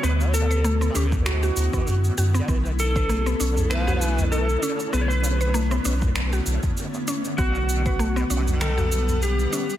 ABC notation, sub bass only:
X:1
M:4/4
L:1/8
Q:"Swing 16ths" 1/4=98
K:Bm
V:1 name="Sub bass" clef=bass
D,,3 D,,2 D,, F,, F,, | B,,,3 B,,,4 z | B,,,3 B,,,2 B,,, z2 | B,,,3 B,,,4 z |]